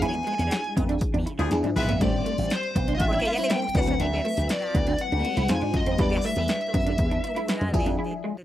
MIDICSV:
0, 0, Header, 1, 8, 480
1, 0, Start_track
1, 0, Tempo, 497925
1, 13, Time_signature, 4, 2, 24, 8
1, 8073, End_track
2, 0, Start_track
2, 0, Title_t, "Lead electric guitar"
2, 0, Program_c, 0, 29
2, 21, Note_on_c, 0, 80, 97
2, 700, Note_off_c, 0, 80, 0
2, 1707, Note_on_c, 0, 76, 88
2, 1942, Note_off_c, 0, 76, 0
2, 1946, Note_on_c, 0, 74, 90
2, 2436, Note_off_c, 0, 74, 0
2, 2438, Note_on_c, 0, 72, 86
2, 2812, Note_off_c, 0, 72, 0
2, 2840, Note_on_c, 0, 75, 68
2, 2901, Note_off_c, 0, 75, 0
2, 2905, Note_on_c, 0, 76, 90
2, 3390, Note_on_c, 0, 79, 102
2, 3395, Note_off_c, 0, 76, 0
2, 3624, Note_off_c, 0, 79, 0
2, 3628, Note_on_c, 0, 78, 99
2, 3865, Note_on_c, 0, 76, 99
2, 3869, Note_off_c, 0, 78, 0
2, 4308, Note_off_c, 0, 76, 0
2, 4350, Note_on_c, 0, 74, 87
2, 4832, Note_on_c, 0, 78, 100
2, 4838, Note_off_c, 0, 74, 0
2, 5272, Note_off_c, 0, 78, 0
2, 5309, Note_on_c, 0, 80, 113
2, 5550, Note_off_c, 0, 80, 0
2, 5556, Note_on_c, 0, 75, 101
2, 5770, Note_off_c, 0, 75, 0
2, 5800, Note_on_c, 0, 74, 98
2, 6032, Note_off_c, 0, 74, 0
2, 6036, Note_on_c, 0, 76, 96
2, 8073, Note_off_c, 0, 76, 0
2, 8073, End_track
3, 0, Start_track
3, 0, Title_t, "Horn section"
3, 0, Program_c, 1, 61
3, 1339, Note_on_c, 1, 62, 83
3, 1341, Note_on_c, 1, 53, 85
3, 1343, Note_on_c, 1, 68, 92
3, 1440, Note_off_c, 1, 62, 0
3, 1441, Note_off_c, 1, 53, 0
3, 1442, Note_off_c, 1, 68, 0
3, 1701, Note_on_c, 1, 56, 99
3, 1701, Note_on_c, 1, 71, 110
3, 1703, Note_on_c, 1, 65, 94
3, 1853, Note_off_c, 1, 56, 0
3, 1853, Note_off_c, 1, 71, 0
3, 1854, Note_off_c, 1, 65, 0
3, 8073, End_track
4, 0, Start_track
4, 0, Title_t, "Clean electric guitar"
4, 0, Program_c, 2, 27
4, 18, Note_on_c, 2, 64, 80
4, 89, Note_off_c, 2, 64, 0
4, 258, Note_on_c, 2, 56, 85
4, 330, Note_off_c, 2, 56, 0
4, 740, Note_on_c, 2, 59, 77
4, 811, Note_off_c, 2, 59, 0
4, 857, Note_on_c, 2, 62, 82
4, 930, Note_off_c, 2, 62, 0
4, 1097, Note_on_c, 2, 62, 73
4, 1170, Note_off_c, 2, 62, 0
4, 1339, Note_on_c, 2, 64, 85
4, 1411, Note_off_c, 2, 64, 0
4, 1580, Note_on_c, 2, 62, 80
4, 1652, Note_off_c, 2, 62, 0
4, 1819, Note_on_c, 2, 59, 77
4, 1891, Note_off_c, 2, 59, 0
4, 1939, Note_on_c, 2, 57, 82
4, 2011, Note_off_c, 2, 57, 0
4, 2177, Note_on_c, 2, 57, 78
4, 2249, Note_off_c, 2, 57, 0
4, 2657, Note_on_c, 2, 59, 74
4, 2730, Note_off_c, 2, 59, 0
4, 2776, Note_on_c, 2, 62, 80
4, 2849, Note_off_c, 2, 62, 0
4, 3015, Note_on_c, 2, 62, 78
4, 3088, Note_off_c, 2, 62, 0
4, 3257, Note_on_c, 2, 64, 75
4, 3330, Note_off_c, 2, 64, 0
4, 3375, Note_on_c, 2, 64, 82
4, 3448, Note_off_c, 2, 64, 0
4, 3736, Note_on_c, 2, 60, 74
4, 3809, Note_off_c, 2, 60, 0
4, 3856, Note_on_c, 2, 62, 77
4, 3929, Note_off_c, 2, 62, 0
4, 4098, Note_on_c, 2, 57, 83
4, 4171, Note_off_c, 2, 57, 0
4, 4579, Note_on_c, 2, 59, 82
4, 4651, Note_off_c, 2, 59, 0
4, 4699, Note_on_c, 2, 62, 87
4, 4771, Note_off_c, 2, 62, 0
4, 4939, Note_on_c, 2, 62, 78
4, 5011, Note_off_c, 2, 62, 0
4, 5179, Note_on_c, 2, 64, 83
4, 5251, Note_off_c, 2, 64, 0
4, 5417, Note_on_c, 2, 62, 82
4, 5490, Note_off_c, 2, 62, 0
4, 5657, Note_on_c, 2, 60, 75
4, 5730, Note_off_c, 2, 60, 0
4, 5777, Note_on_c, 2, 64, 83
4, 5849, Note_off_c, 2, 64, 0
4, 6020, Note_on_c, 2, 57, 79
4, 6091, Note_off_c, 2, 57, 0
4, 6497, Note_on_c, 2, 59, 75
4, 6570, Note_off_c, 2, 59, 0
4, 6618, Note_on_c, 2, 62, 85
4, 6690, Note_off_c, 2, 62, 0
4, 6858, Note_on_c, 2, 62, 81
4, 6930, Note_off_c, 2, 62, 0
4, 7099, Note_on_c, 2, 64, 80
4, 7171, Note_off_c, 2, 64, 0
4, 7219, Note_on_c, 2, 64, 83
4, 7291, Note_off_c, 2, 64, 0
4, 7582, Note_on_c, 2, 62, 77
4, 7653, Note_off_c, 2, 62, 0
4, 7700, Note_on_c, 2, 64, 83
4, 7771, Note_off_c, 2, 64, 0
4, 7944, Note_on_c, 2, 56, 84
4, 8015, Note_off_c, 2, 56, 0
4, 8073, End_track
5, 0, Start_track
5, 0, Title_t, "FM electric piano"
5, 0, Program_c, 3, 5
5, 0, Control_c, 3, 64, 127
5, 0, Note_on_c, 3, 53, 63
5, 0, Note_on_c, 3, 62, 60
5, 0, Note_on_c, 3, 64, 60
5, 0, Note_on_c, 3, 68, 77
5, 1417, Note_off_c, 3, 53, 0
5, 1420, Note_off_c, 3, 62, 0
5, 1426, Note_off_c, 3, 64, 0
5, 1429, Note_off_c, 3, 68, 0
5, 1451, Note_on_c, 3, 53, 74
5, 1457, Note_on_c, 3, 62, 72
5, 1458, Note_on_c, 3, 64, 72
5, 1463, Note_on_c, 3, 68, 80
5, 1470, Control_c, 3, 64, 0
5, 1637, Control_c, 3, 64, 127
5, 1925, Note_on_c, 3, 55, 66
5, 1930, Note_off_c, 3, 62, 0
5, 1933, Note_on_c, 3, 60, 64
5, 1934, Note_off_c, 3, 53, 0
5, 1937, Note_off_c, 3, 64, 0
5, 1940, Note_off_c, 3, 68, 0
5, 1941, Note_on_c, 3, 62, 65
5, 1948, Note_on_c, 3, 72, 76
5, 1949, Control_c, 3, 64, 0
5, 2130, Control_c, 3, 64, 127
5, 3577, Note_off_c, 3, 55, 0
5, 3581, Note_off_c, 3, 60, 0
5, 3586, Note_off_c, 3, 62, 0
5, 3589, Note_off_c, 3, 72, 0
5, 3607, Note_on_c, 3, 52, 53
5, 3613, Note_on_c, 3, 60, 60
5, 3622, Note_on_c, 3, 64, 57
5, 3631, Control_c, 3, 64, 0
5, 3632, Note_on_c, 3, 71, 74
5, 3665, Note_on_c, 3, 54, 66
5, 3670, Note_off_c, 3, 52, 0
5, 3770, Control_c, 3, 64, 127
5, 5261, Note_off_c, 3, 60, 0
5, 5266, Note_off_c, 3, 64, 0
5, 5271, Note_off_c, 3, 71, 0
5, 5288, Note_off_c, 3, 54, 0
5, 5289, Note_on_c, 3, 56, 63
5, 5293, Note_on_c, 3, 63, 61
5, 5295, Note_on_c, 3, 65, 61
5, 5299, Note_on_c, 3, 72, 72
5, 5308, Control_c, 3, 64, 0
5, 5468, Control_c, 3, 64, 127
5, 5761, Note_on_c, 3, 55, 70
5, 5767, Note_on_c, 3, 62, 67
5, 5773, Note_off_c, 3, 56, 0
5, 5775, Note_off_c, 3, 63, 0
5, 5775, Note_on_c, 3, 64, 62
5, 5776, Note_off_c, 3, 65, 0
5, 5778, Note_off_c, 3, 72, 0
5, 5784, Note_on_c, 3, 71, 80
5, 5787, Control_c, 3, 64, 0
5, 5943, Control_c, 3, 64, 127
5, 7415, Note_off_c, 3, 55, 0
5, 7418, Note_off_c, 3, 62, 0
5, 7422, Note_off_c, 3, 64, 0
5, 7426, Note_off_c, 3, 71, 0
5, 7447, Note_on_c, 3, 53, 82
5, 7456, Note_on_c, 3, 62, 79
5, 7463, Note_on_c, 3, 64, 74
5, 7467, Control_c, 3, 64, 0
5, 7470, Note_on_c, 3, 68, 92
5, 7630, Control_c, 3, 64, 127
5, 8073, Note_off_c, 3, 53, 0
5, 8073, Note_off_c, 3, 62, 0
5, 8073, Note_off_c, 3, 64, 0
5, 8073, Note_off_c, 3, 68, 0
5, 8073, End_track
6, 0, Start_track
6, 0, Title_t, "Slap bass"
6, 0, Program_c, 4, 36
6, 17, Note_on_c, 4, 40, 98
6, 199, Note_off_c, 4, 40, 0
6, 376, Note_on_c, 4, 40, 91
6, 467, Note_off_c, 4, 40, 0
6, 739, Note_on_c, 4, 41, 98
6, 921, Note_off_c, 4, 41, 0
6, 1098, Note_on_c, 4, 40, 90
6, 1189, Note_off_c, 4, 40, 0
6, 1339, Note_on_c, 4, 38, 82
6, 1430, Note_off_c, 4, 38, 0
6, 1459, Note_on_c, 4, 40, 107
6, 1550, Note_off_c, 4, 40, 0
6, 1578, Note_on_c, 4, 44, 84
6, 1669, Note_off_c, 4, 44, 0
6, 1698, Note_on_c, 4, 35, 81
6, 1821, Note_off_c, 4, 35, 0
6, 1821, Note_on_c, 4, 34, 91
6, 1911, Note_off_c, 4, 34, 0
6, 1938, Note_on_c, 4, 33, 102
6, 2121, Note_off_c, 4, 33, 0
6, 2297, Note_on_c, 4, 33, 104
6, 2389, Note_off_c, 4, 33, 0
6, 2656, Note_on_c, 4, 35, 95
6, 2840, Note_off_c, 4, 35, 0
6, 2893, Note_on_c, 4, 33, 105
6, 3078, Note_off_c, 4, 33, 0
6, 3613, Note_on_c, 4, 38, 94
6, 3798, Note_off_c, 4, 38, 0
6, 3854, Note_on_c, 4, 38, 94
6, 4038, Note_off_c, 4, 38, 0
6, 4218, Note_on_c, 4, 38, 94
6, 4309, Note_off_c, 4, 38, 0
6, 4574, Note_on_c, 4, 38, 95
6, 4758, Note_off_c, 4, 38, 0
6, 4936, Note_on_c, 4, 38, 87
6, 5028, Note_off_c, 4, 38, 0
6, 5175, Note_on_c, 4, 36, 82
6, 5268, Note_off_c, 4, 36, 0
6, 5297, Note_on_c, 4, 41, 102
6, 5389, Note_off_c, 4, 41, 0
6, 5417, Note_on_c, 4, 44, 83
6, 5508, Note_off_c, 4, 44, 0
6, 5530, Note_on_c, 4, 42, 87
6, 5624, Note_off_c, 4, 42, 0
6, 5657, Note_on_c, 4, 41, 92
6, 5748, Note_off_c, 4, 41, 0
6, 5773, Note_on_c, 4, 40, 105
6, 5958, Note_off_c, 4, 40, 0
6, 6136, Note_on_c, 4, 40, 98
6, 6228, Note_off_c, 4, 40, 0
6, 6497, Note_on_c, 4, 42, 87
6, 6680, Note_off_c, 4, 42, 0
6, 6735, Note_on_c, 4, 40, 104
6, 6919, Note_off_c, 4, 40, 0
6, 7338, Note_on_c, 4, 42, 91
6, 7429, Note_off_c, 4, 42, 0
6, 7458, Note_on_c, 4, 40, 101
6, 7549, Note_off_c, 4, 40, 0
6, 7575, Note_on_c, 4, 41, 99
6, 7667, Note_off_c, 4, 41, 0
6, 8073, End_track
7, 0, Start_track
7, 0, Title_t, "Muted clean electric guitar strokes"
7, 138, Note_on_c, 9, 29, 43
7, 235, Note_off_c, 9, 29, 0
7, 500, Note_on_c, 9, 29, 42
7, 597, Note_off_c, 9, 29, 0
7, 1218, Note_on_c, 9, 29, 44
7, 1314, Note_off_c, 9, 29, 0
7, 1700, Note_on_c, 9, 29, 44
7, 1797, Note_off_c, 9, 29, 0
7, 2057, Note_on_c, 9, 29, 43
7, 2154, Note_off_c, 9, 29, 0
7, 2418, Note_on_c, 9, 29, 42
7, 2514, Note_off_c, 9, 29, 0
7, 3134, Note_on_c, 9, 29, 44
7, 3231, Note_off_c, 9, 29, 0
7, 3494, Note_on_c, 9, 29, 46
7, 3591, Note_off_c, 9, 29, 0
7, 3977, Note_on_c, 9, 29, 44
7, 4073, Note_off_c, 9, 29, 0
7, 4335, Note_on_c, 9, 29, 43
7, 4431, Note_off_c, 9, 29, 0
7, 5060, Note_on_c, 9, 29, 44
7, 5156, Note_off_c, 9, 29, 0
7, 5537, Note_on_c, 9, 29, 46
7, 5634, Note_off_c, 9, 29, 0
7, 5899, Note_on_c, 9, 29, 49
7, 5996, Note_off_c, 9, 29, 0
7, 6257, Note_on_c, 9, 29, 44
7, 6353, Note_off_c, 9, 29, 0
7, 6979, Note_on_c, 9, 29, 46
7, 7075, Note_off_c, 9, 29, 0
7, 7340, Note_on_c, 9, 29, 49
7, 7436, Note_off_c, 9, 29, 0
7, 7822, Note_on_c, 9, 29, 45
7, 7918, Note_off_c, 9, 29, 0
7, 8073, End_track
8, 0, Start_track
8, 0, Title_t, "Drums"
8, 19, Note_on_c, 9, 42, 89
8, 116, Note_off_c, 9, 42, 0
8, 133, Note_on_c, 9, 42, 35
8, 230, Note_off_c, 9, 42, 0
8, 261, Note_on_c, 9, 42, 61
8, 358, Note_off_c, 9, 42, 0
8, 380, Note_on_c, 9, 42, 59
8, 385, Note_on_c, 9, 38, 32
8, 476, Note_off_c, 9, 42, 0
8, 481, Note_off_c, 9, 38, 0
8, 494, Note_on_c, 9, 42, 108
8, 504, Note_on_c, 9, 38, 113
8, 591, Note_off_c, 9, 42, 0
8, 600, Note_off_c, 9, 38, 0
8, 619, Note_on_c, 9, 42, 35
8, 715, Note_off_c, 9, 42, 0
8, 739, Note_on_c, 9, 36, 92
8, 746, Note_on_c, 9, 42, 86
8, 835, Note_off_c, 9, 36, 0
8, 842, Note_off_c, 9, 42, 0
8, 860, Note_on_c, 9, 42, 57
8, 956, Note_off_c, 9, 42, 0
8, 974, Note_on_c, 9, 42, 93
8, 977, Note_on_c, 9, 36, 92
8, 1071, Note_off_c, 9, 42, 0
8, 1073, Note_off_c, 9, 36, 0
8, 1102, Note_on_c, 9, 42, 36
8, 1198, Note_off_c, 9, 42, 0
8, 1222, Note_on_c, 9, 42, 72
8, 1319, Note_off_c, 9, 42, 0
8, 1341, Note_on_c, 9, 38, 36
8, 1341, Note_on_c, 9, 42, 56
8, 1437, Note_off_c, 9, 38, 0
8, 1437, Note_off_c, 9, 42, 0
8, 1455, Note_on_c, 9, 42, 96
8, 1460, Note_on_c, 9, 38, 58
8, 1551, Note_off_c, 9, 42, 0
8, 1557, Note_off_c, 9, 38, 0
8, 1580, Note_on_c, 9, 42, 37
8, 1580, Note_on_c, 9, 48, 69
8, 1676, Note_off_c, 9, 42, 0
8, 1676, Note_off_c, 9, 48, 0
8, 1698, Note_on_c, 9, 45, 89
8, 1700, Note_on_c, 9, 46, 78
8, 1794, Note_off_c, 9, 45, 0
8, 1797, Note_off_c, 9, 46, 0
8, 1818, Note_on_c, 9, 43, 94
8, 1819, Note_on_c, 9, 42, 53
8, 1914, Note_off_c, 9, 43, 0
8, 1915, Note_off_c, 9, 42, 0
8, 1937, Note_on_c, 9, 36, 118
8, 1938, Note_on_c, 9, 42, 93
8, 2033, Note_off_c, 9, 36, 0
8, 2035, Note_off_c, 9, 42, 0
8, 2180, Note_on_c, 9, 42, 65
8, 2277, Note_off_c, 9, 42, 0
8, 2297, Note_on_c, 9, 42, 62
8, 2302, Note_on_c, 9, 38, 32
8, 2393, Note_off_c, 9, 42, 0
8, 2398, Note_off_c, 9, 38, 0
8, 2413, Note_on_c, 9, 42, 101
8, 2423, Note_on_c, 9, 38, 109
8, 2509, Note_off_c, 9, 42, 0
8, 2519, Note_off_c, 9, 38, 0
8, 2537, Note_on_c, 9, 42, 36
8, 2633, Note_off_c, 9, 42, 0
8, 2656, Note_on_c, 9, 36, 95
8, 2660, Note_on_c, 9, 42, 83
8, 2753, Note_off_c, 9, 36, 0
8, 2757, Note_off_c, 9, 42, 0
8, 2776, Note_on_c, 9, 42, 58
8, 2872, Note_off_c, 9, 42, 0
8, 2888, Note_on_c, 9, 42, 101
8, 2894, Note_on_c, 9, 36, 90
8, 2985, Note_off_c, 9, 42, 0
8, 2990, Note_off_c, 9, 36, 0
8, 3014, Note_on_c, 9, 42, 34
8, 3111, Note_off_c, 9, 42, 0
8, 3137, Note_on_c, 9, 42, 70
8, 3234, Note_off_c, 9, 42, 0
8, 3258, Note_on_c, 9, 38, 36
8, 3258, Note_on_c, 9, 42, 52
8, 3354, Note_off_c, 9, 38, 0
8, 3354, Note_off_c, 9, 42, 0
8, 3372, Note_on_c, 9, 42, 97
8, 3379, Note_on_c, 9, 38, 108
8, 3468, Note_off_c, 9, 42, 0
8, 3475, Note_off_c, 9, 38, 0
8, 3492, Note_on_c, 9, 42, 38
8, 3589, Note_off_c, 9, 42, 0
8, 3612, Note_on_c, 9, 42, 79
8, 3613, Note_on_c, 9, 36, 107
8, 3709, Note_off_c, 9, 36, 0
8, 3709, Note_off_c, 9, 42, 0
8, 3733, Note_on_c, 9, 42, 55
8, 3829, Note_off_c, 9, 42, 0
8, 3854, Note_on_c, 9, 42, 91
8, 3950, Note_off_c, 9, 42, 0
8, 4098, Note_on_c, 9, 42, 60
8, 4194, Note_off_c, 9, 42, 0
8, 4213, Note_on_c, 9, 42, 64
8, 4218, Note_on_c, 9, 38, 36
8, 4309, Note_off_c, 9, 42, 0
8, 4314, Note_off_c, 9, 38, 0
8, 4330, Note_on_c, 9, 42, 104
8, 4340, Note_on_c, 9, 38, 117
8, 4426, Note_off_c, 9, 42, 0
8, 4436, Note_off_c, 9, 38, 0
8, 4456, Note_on_c, 9, 42, 34
8, 4552, Note_off_c, 9, 42, 0
8, 4575, Note_on_c, 9, 36, 91
8, 4577, Note_on_c, 9, 42, 84
8, 4671, Note_off_c, 9, 36, 0
8, 4674, Note_off_c, 9, 42, 0
8, 4692, Note_on_c, 9, 42, 56
8, 4788, Note_off_c, 9, 42, 0
8, 4806, Note_on_c, 9, 42, 98
8, 4902, Note_off_c, 9, 42, 0
8, 4937, Note_on_c, 9, 42, 35
8, 5033, Note_off_c, 9, 42, 0
8, 5058, Note_on_c, 9, 42, 71
8, 5154, Note_off_c, 9, 42, 0
8, 5176, Note_on_c, 9, 38, 37
8, 5176, Note_on_c, 9, 42, 57
8, 5272, Note_off_c, 9, 38, 0
8, 5272, Note_off_c, 9, 42, 0
8, 5287, Note_on_c, 9, 42, 100
8, 5294, Note_on_c, 9, 38, 102
8, 5384, Note_off_c, 9, 42, 0
8, 5391, Note_off_c, 9, 38, 0
8, 5411, Note_on_c, 9, 42, 39
8, 5508, Note_off_c, 9, 42, 0
8, 5530, Note_on_c, 9, 36, 90
8, 5531, Note_on_c, 9, 42, 74
8, 5627, Note_off_c, 9, 36, 0
8, 5627, Note_off_c, 9, 42, 0
8, 5653, Note_on_c, 9, 42, 54
8, 5749, Note_off_c, 9, 42, 0
8, 5769, Note_on_c, 9, 42, 92
8, 5773, Note_on_c, 9, 36, 117
8, 5866, Note_off_c, 9, 42, 0
8, 5869, Note_off_c, 9, 36, 0
8, 6012, Note_on_c, 9, 42, 65
8, 6109, Note_off_c, 9, 42, 0
8, 6130, Note_on_c, 9, 42, 60
8, 6135, Note_on_c, 9, 38, 37
8, 6226, Note_off_c, 9, 42, 0
8, 6231, Note_off_c, 9, 38, 0
8, 6247, Note_on_c, 9, 42, 104
8, 6257, Note_on_c, 9, 38, 110
8, 6344, Note_off_c, 9, 42, 0
8, 6354, Note_off_c, 9, 38, 0
8, 6372, Note_on_c, 9, 42, 37
8, 6468, Note_off_c, 9, 42, 0
8, 6496, Note_on_c, 9, 36, 94
8, 6499, Note_on_c, 9, 42, 92
8, 6593, Note_off_c, 9, 36, 0
8, 6595, Note_off_c, 9, 42, 0
8, 6619, Note_on_c, 9, 42, 59
8, 6715, Note_off_c, 9, 42, 0
8, 6729, Note_on_c, 9, 42, 102
8, 6735, Note_on_c, 9, 36, 86
8, 6826, Note_off_c, 9, 42, 0
8, 6831, Note_off_c, 9, 36, 0
8, 6858, Note_on_c, 9, 42, 34
8, 6954, Note_off_c, 9, 42, 0
8, 6978, Note_on_c, 9, 42, 74
8, 7075, Note_off_c, 9, 42, 0
8, 7099, Note_on_c, 9, 38, 37
8, 7099, Note_on_c, 9, 42, 55
8, 7195, Note_off_c, 9, 38, 0
8, 7195, Note_off_c, 9, 42, 0
8, 7214, Note_on_c, 9, 42, 100
8, 7221, Note_on_c, 9, 38, 114
8, 7311, Note_off_c, 9, 42, 0
8, 7318, Note_off_c, 9, 38, 0
8, 7337, Note_on_c, 9, 42, 38
8, 7434, Note_off_c, 9, 42, 0
8, 7457, Note_on_c, 9, 36, 106
8, 7461, Note_on_c, 9, 42, 77
8, 7554, Note_off_c, 9, 36, 0
8, 7558, Note_off_c, 9, 42, 0
8, 7580, Note_on_c, 9, 42, 53
8, 7676, Note_off_c, 9, 42, 0
8, 8073, End_track
0, 0, End_of_file